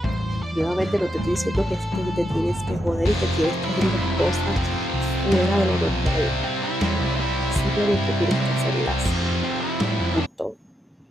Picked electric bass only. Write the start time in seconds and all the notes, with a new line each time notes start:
0.04 A1
0.80 G2
1.17 A1
1.55 A1
2.31 G1
3.06 F1
3.81 A1
3.99 F1
4.56 F1
4.94 C2
5.31 F2
5.88 B1
6.07 C2
6.81 E2
7.00 C2
7.56 C2
7.94 G2
8.31 C3
8.87 C2
9.06 F2
9.81 A2
10.00 F2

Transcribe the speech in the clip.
Nuevamente no te estoy diciendo que es que te tienes que joder y que tienes que hacer unas cosas fuera de lo normal. Simplemente tienes que hacerlas. Punto.